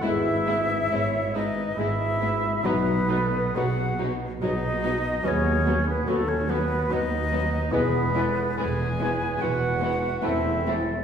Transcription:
0.01 0.80 G#1 medium
0.01 0.80 G#2 medium
0.01 0.35 G#3 medium
0.01 0.11 G#3 soft
0.01 0.11 B3 medium
0.01 1.36 E4 medium
0.01 0.35 E4 medium
0.01 0.11 E4 medium
0.01 1.32 E5 medium
0.05 0.49 B4 medium
0.46 0.54 G#3 soft
0.46 0.55 B3 soft
0.46 0.55 E4 medium
0.46 0.91 G#4 medium
0.90 1.67 G#1 medium
0.90 1.67 G#2 medium
0.90 1.01 G#3 soft
0.90 1.00 B3 medium
0.90 0.99 E4 soft
0.90 1.36 C#5 medium
1.34 1.43 G#3 soft
1.34 1.43 B3 soft
1.34 1.75 D#4 medium
1.34 1.43 E4 soft
1.34 1.80 B4 medium
1.34 1.81 D#5 medium
1.75 2.53 G#1 medium
1.75 2.53 G#2 medium
1.75 1.85 G#3 medium
1.75 2.65 E4 medium
1.75 2.63 G#4 medium
1.79 1.87 B3 soft
1.79 1.87 E4 soft
1.79 2.67 E5 medium
2.21 2.29 G#3 soft
2.21 2.30 B3 soft
2.21 2.29 E4 soft
2.63 3.44 B1 medium
2.63 3.95 B2 medium
2.63 3.45 B2 medium
2.63 2.72 F#3 soft
2.63 2.98 F#3 medium
2.63 3.57 B3 medium
2.63 2.73 B3 medium
2.63 2.72 D#4 medium
2.63 2.98 D#4 medium
2.63 3.10 F#4 medium
2.63 3.57 B4 medium
3.08 3.17 F#3 soft
3.08 3.19 B3 medium
3.08 3.17 D#4 soft
3.08 3.56 A4 medium
3.55 4.31 B1 medium
3.55 4.32 B2 medium
3.55 3.64 F#3 soft
3.55 3.65 B3 soft
3.55 3.64 D#4 soft
3.55 4.14 F#4 medium
3.55 3.99 G#4 soft
3.55 4.14 F#5 medium
3.97 4.07 F#3 soft
3.97 4.07 D#4 soft
3.97 4.42 F#4 medium
4.02 4.10 B3 soft
4.40 5.15 B1 medium
4.40 5.15 B2 medium
4.40 4.50 F#3 medium
4.40 4.52 B3 soft
4.40 5.26 D#4 medium
4.40 4.50 D#4 soft
4.40 4.85 G#4 medium
4.40 5.29 D#5 medium
4.83 4.92 F#3 soft
4.83 4.92 B3 soft
4.83 4.91 D#4 soft
4.83 5.25 F#4 medium
5.24 5.98 D#2 medium
5.24 5.55 F#3 medium
5.24 5.33 F#3 medium
5.24 5.33 B3 medium
5.24 5.55 B3 medium
5.24 5.34 B3 medium
5.24 5.90 C#4 medium
5.24 5.80 G#4 medium
5.24 5.88 C#5 medium
5.67 5.75 F#3 medium
5.67 5.75 B3 medium
5.88 6.10 B3 medium
5.88 6.09 B4 medium
6.07 6.81 D#2 medium
6.07 6.16 F#3 medium
6.07 6.31 A3 medium
6.07 6.16 B3 soft
6.07 6.18 B3 soft
6.07 6.93 F#4 medium
6.07 6.30 A4 medium
6.28 6.52 C#4 medium
6.28 6.51 C#5 medium
6.49 6.57 F#3 soft
6.49 6.58 B3 medium
6.49 6.92 B3 medium
6.49 6.60 B3 soft
6.49 6.94 B4 medium
6.91 7.63 D#2 medium
6.91 6.99 F#3 soft
6.91 6.99 B3 medium
6.91 7.00 B3 soft
6.91 7.74 D#4 medium
6.91 7.73 B4 medium
6.91 7.72 D#5 medium
7.31 7.39 F#3 soft
7.31 7.40 B3 medium
7.31 7.41 B3 medium
7.71 8.49 E1 medium
7.71 8.97 E2 medium
7.71 8.50 E2 medium
7.71 7.79 E3 medium
7.71 7.81 G#3 medium
7.71 8.05 G#3 medium
7.71 8.58 B3 medium
7.71 8.05 B3 medium
7.71 7.81 B3 medium
7.71 8.18 G#4 medium
7.71 8.58 B4 medium
8.15 8.24 E3 medium
8.15 8.23 G#3 medium
8.15 8.25 B3 medium
8.15 8.63 A4 medium
8.59 9.32 E1 medium
8.59 9.32 E2 medium
8.59 8.67 E3 soft
8.59 8.67 G#3 medium
8.59 8.68 B3 soft
8.59 9.39 G#4 medium
8.59 10.26 B4 medium
8.59 9.43 G#5 medium
9.00 9.09 E3 medium
9.00 9.08 G#3 medium
9.00 9.11 B3 soft
9.40 10.14 E1 medium
9.40 10.14 E2 medium
9.40 9.49 E3 medium
9.40 9.48 G#3 medium
9.40 9.51 B3 soft
9.40 10.22 F#4 medium
9.40 10.23 F#5 medium
9.81 9.90 E3 soft
9.81 9.89 G#3 medium
9.81 9.92 B3 medium
10.22 11.02 E1 medium
10.22 11.02 E2 medium
10.22 10.30 E3 medium
10.22 10.30 A3 medium
10.22 10.57 A3 medium
10.22 10.33 C4 medium
10.22 10.57 C4 medium
10.22 10.82 E4 medium
10.22 10.68 C5 medium
10.22 10.82 E5 medium
10.67 10.75 E3 medium
10.67 10.75 A3 medium
10.67 10.76 C4 medium
10.67 11.04 A4 medium

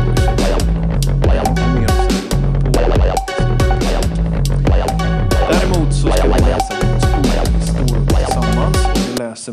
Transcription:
0.00 0.37 E1 loud
0.17 0.30 F#4 medium
0.17 0.30 C#5 medium
0.17 0.30 F#5 medium
0.17 kick loud
0.17 open hi-hat loud
0.28 low woodblock medium
0.38 0.58 E1 loud
0.38 snare loud
0.60 0.90 A1 medium
0.60 kick medium
0.60 closed hi-hat medium
0.92 1.22 F#1 loud
1.03 closed hi-hat medium
1.24 1.44 F#1 loud
1.24 kick loud
1.45 1.87 A1 loud
1.45 closed hi-hat medium
1.45 low woodblock medium
1.56 1.77 F#4 medium
1.56 1.77 C#5 medium
1.56 1.77 F#5 loud
1.56 closed hi-hat soft
1.88 2.09 F#4 loud
1.88 2.09 C#5 medium
1.88 2.09 F#5 loud
1.88 kick loud
1.88 open hi-hat loud
1.99 low woodblock medium
2.10 snare loud
2.31 2.72 F#1 loud
2.31 closed hi-hat medium
2.74 2.94 E1 loud
2.74 closed hi-hat medium
2.95 3.15 F#1 loud
2.95 kick loud
3.17 closed hi-hat medium
3.17 low woodblock medium
3.28 3.48 F#4 medium
3.28 3.48 C#5 medium
3.28 3.48 F#5 loud
3.28 closed hi-hat soft
3.38 3.79 E1 medium
3.60 3.73 F#4 medium
3.60 3.73 C#5 medium
3.60 3.73 F#5 medium
3.60 kick loud
3.60 open hi-hat medium
3.71 low woodblock medium
3.81 4.01 E1 loud
3.81 snare loud
4.03 4.33 A1 medium
4.03 kick medium
4.03 closed hi-hat medium
4.35 4.65 F#1 loud
4.45 closed hi-hat medium
4.67 4.87 F#1 loud
4.67 kick loud
4.88 5.29 A1 loud
4.88 closed hi-hat medium
4.88 low woodblock medium
4.99 5.20 F#4 medium
4.99 5.20 C#5 medium
4.99 5.20 F#5 loud
4.99 closed hi-hat soft
5.31 5.62 F#1 medium
5.31 5.52 F#4 loud
5.31 5.52 C#5 medium
5.31 5.52 F#5 loud
5.31 kick loud
5.31 open hi-hat medium
5.42 low woodblock medium
5.53 snare loud
5.63 6.05 F#1 loud
5.74 closed hi-hat medium
6.06 6.37 F#1 loud
6.17 closed hi-hat medium
6.38 6.58 F#1 loud
6.38 kick loud
6.38 ride medium
6.60 closed hi-hat medium
6.60 low woodblock medium
6.71 6.91 F#4 medium
6.71 6.91 C#5 medium
6.71 6.91 F#5 loud
6.71 closed hi-hat soft
6.81 7.22 E1 loud
6.81 ride soft
7.03 7.16 F#4 medium
7.03 7.16 C#5 medium
7.03 7.16 F#5 medium
7.03 kick loud
7.03 open hi-hat medium
7.14 low woodblock medium
7.24 7.44 E1 medium
7.24 snare loud
7.24 ride medium
7.45 7.76 A1 loud
7.45 kick medium
7.45 closed hi-hat medium
7.67 ride soft
7.78 8.08 F#1 loud
7.88 closed hi-hat medium
8.10 8.29 F#1 loud
8.10 kick loud
8.10 ride medium
8.31 8.72 A1 loud
8.31 closed hi-hat medium
8.31 low woodblock medium
8.42 8.63 F#4 medium
8.42 8.63 C#5 medium
8.42 8.63 F#5 loud
8.42 closed hi-hat soft
8.53 ride soft
8.74 8.95 F#4 medium
8.74 8.95 C#5 medium
8.74 8.95 F#5 loud
8.74 kick loud
8.74 open hi-hat medium
8.85 low woodblock medium
8.95 snare loud
8.95 ride medium

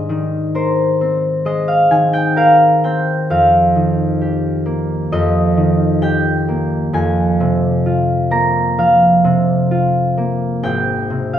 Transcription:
0.00 3.33 G#2 medium
0.00 1.45 D#5 medium
0.09 1.90 D#3 soft
0.55 2.35 A#4 medium
0.55 4.45 C5 medium
1.01 2.83 C4 soft
1.45 3.33 G#3 medium
1.45 5.11 D#5 medium
1.68 2.07 F5 medium
1.91 3.33 D#3 soft
1.91 2.30 G#5 medium
2.13 2.53 G5 medium
2.36 6.26 A#4 medium
2.36 3.29 F5 medium
2.84 5.15 C4 soft
2.84 3.62 G5 medium
3.30 5.11 F2 medium
3.30 7.21 F5 medium
3.75 5.15 D#3 soft
4.21 6.01 G4 soft
4.66 6.47 A#3 soft
5.12 6.92 F2 medium
5.12 6.98 D#5 medium
5.57 6.98 D#3 medium
6.02 6.98 G4 medium
6.02 6.97 G5 medium
6.48 8.30 A#3 soft
6.93 10.68 F2 medium
6.93 9.30 G#5 medium
7.40 9.23 C3 medium
7.86 9.70 F4 medium
8.31 10.16 A#3 medium
8.31 11.38 A#5 medium
8.78 10.67 F3 medium
8.78 10.67 F5 medium
9.24 10.67 C3 medium
9.71 10.67 F4 medium
10.17 11.38 A#3 soft
10.63 11.38 G#1 medium
10.63 11.38 G5 medium
11.10 11.38 C3 soft
11.33 11.38 F5 medium

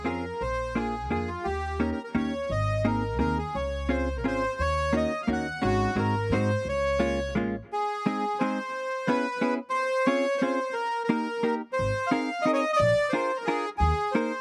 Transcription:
0.05 0.30 F2 medium
0.05 0.24 C4 soft
0.05 0.24 C#4 soft
0.05 0.24 F4 soft
0.05 0.24 G#4 soft
0.05 0.42 A#4 medium
0.41 1.11 A#1 medium
0.41 0.78 C5 medium
0.75 0.94 A#3 medium
0.75 0.94 D4 soft
0.75 0.94 F4 soft
0.75 1.10 G#4 medium
0.75 0.94 G#4 soft
1.10 1.34 F2 medium
1.10 1.29 A#3 soft
1.10 1.29 D4 soft
1.10 1.29 F4 soft
1.10 1.30 G#4 medium
1.10 1.29 G#4 medium
1.28 1.46 F4 medium
1.44 1.91 D#2 medium
1.44 1.81 G4 medium
1.79 1.98 A#3 medium
1.79 1.98 C#4 soft
1.79 1.98 D#4 soft
1.79 1.98 G4 soft
1.79 1.90 A#4 medium
1.92 2.02 A#4 medium
2.04 2.16 A#4 medium
2.15 2.37 D#2 medium
2.15 2.32 A#3 medium
2.15 2.33 C#4 soft
2.15 2.32 D#4 soft
2.15 2.33 G4 soft
2.15 2.52 C#5 medium
2.50 3.20 G#1 medium
2.50 2.87 D#5 medium
2.85 3.03 A#3 medium
2.85 3.03 C4 medium
2.85 3.03 D#4 soft
2.85 3.02 G#4 soft
2.85 3.18 A#4 medium
3.19 3.43 D#2 medium
3.19 3.38 A#3 soft
3.19 3.37 C4 soft
3.19 3.37 D#4 soft
3.19 3.37 G#4 soft
3.19 3.38 A#4 medium
3.38 3.56 G#4 medium
3.55 4.23 C#2 medium
3.55 3.91 C#5 medium
3.89 4.07 C4 medium
3.89 4.08 C#4 soft
3.89 4.08 F4 soft
3.89 4.08 G#4 medium
3.89 4.17 C5 medium
4.17 4.26 A#4 medium
4.23 4.46 G#1 medium
4.23 4.42 C4 soft
4.23 4.43 C#4 soft
4.23 4.43 F4 soft
4.23 4.43 G#4 soft
4.27 4.62 C5 medium
4.59 5.04 D#2 medium
4.59 4.96 C#5 loud
4.93 5.11 A#3 medium
4.93 5.11 C#4 soft
4.93 5.11 D#4 soft
4.93 5.11 F#4 medium
4.93 5.22 D#5 medium
5.22 5.30 F5 medium
5.27 5.51 D#2 medium
5.27 5.46 A#3 medium
5.27 5.46 C#4 soft
5.27 5.46 D#4 medium
5.27 5.46 F#4 medium
5.33 5.66 F#5 medium
5.62 5.85 G#1 medium
5.62 5.90 G#3 medium
5.62 5.90 C#4 medium
5.62 5.90 D#4 soft
5.62 5.91 F#4 medium
5.62 6.00 F#4 loud
5.95 6.31 G#1 medium
5.95 6.14 G#3 medium
5.95 6.14 C4 soft
5.95 6.14 D#4 soft
5.95 6.14 F#4 medium
5.95 6.34 A#4 medium
6.30 6.53 G#2 medium
6.30 6.50 G#3 soft
6.30 6.50 C4 soft
6.30 6.50 D#4 soft
6.30 6.50 F#4 medium
6.30 6.68 C5 medium
6.65 7.36 C#2 medium
6.65 7.34 C#5 medium
6.99 7.18 G#3 medium
6.99 7.19 A#3 soft
6.99 7.19 C#4 soft
6.99 7.19 F4 medium
7.35 7.59 A1 medium
7.35 7.54 G#3 medium
7.35 7.55 A#3 medium
7.35 7.55 C#4 soft
7.35 7.55 F4 medium
7.73 8.43 G#4 medium
8.06 8.24 G#3 medium
8.06 8.24 C4 medium
8.06 8.24 D#4 soft
8.06 8.24 G#4 medium
8.39 8.58 G#3 medium
8.39 8.58 C4 medium
8.39 8.58 D#4 soft
8.39 8.58 G#4 medium
8.39 9.09 C5 medium
9.07 9.25 B3 medium
9.07 9.25 C#4 medium
9.07 9.25 E4 medium
9.07 9.25 G#4 medium
9.07 9.54 B4 medium
9.41 9.58 B3 medium
9.41 9.58 C#4 medium
9.41 9.58 E4 soft
9.41 9.58 G#4 medium
9.70 10.07 C5 loud
10.06 10.25 C4 medium
10.06 10.25 C#4 medium
10.06 10.25 F4 medium
10.06 10.25 G#4 medium
10.06 10.42 C#5 medium
10.38 10.59 C4 medium
10.38 10.74 C5 medium
10.42 10.59 C#4 soft
10.42 10.59 F4 soft
10.42 10.59 G#4 medium
10.73 11.03 A#4 medium
11.04 11.55 A#4 medium
11.09 11.27 A#3 medium
11.09 11.27 D#4 medium
11.09 11.27 G4 soft
11.09 11.27 A#4 medium
11.43 11.61 A#3 medium
11.43 11.61 D#4 soft
11.43 11.61 G4 soft
11.43 11.61 A#4 medium
11.73 12.11 C5 medium
11.79 11.90 G#1 medium
12.07 12.45 F5 medium
12.11 12.29 C4 medium
12.11 12.29 D#4 medium
12.11 12.29 G#4 medium
12.11 12.29 A#4 medium
12.42 12.63 C4 medium
12.42 12.51 D#5 medium
12.46 12.63 D#4 medium
12.46 12.63 G#4 soft
12.46 12.63 A#4 soft
12.53 12.60 C#5 medium
12.53 12.71 D#5 medium
12.73 13.13 D5 loud
12.73 12.80 D#5 medium
12.80 12.91 A#1 medium
13.09 13.31 D4 medium
13.09 13.38 C5 medium
13.13 13.30 F4 medium
13.13 13.31 G#4 soft
13.13 13.31 A#4 medium
13.36 13.46 A#4 medium
13.45 13.65 D4 medium
13.45 13.65 F4 medium
13.45 13.70 G#4 medium
13.45 13.65 G#4 soft
13.45 13.65 A#4 medium
13.78 13.91 D#2 medium
13.78 14.13 G#4 medium
14.12 14.31 A#3 medium
14.12 14.31 D#4 medium
14.12 14.31 G#4 soft
14.12 14.40 C5 medium
14.16 14.31 A#4 medium

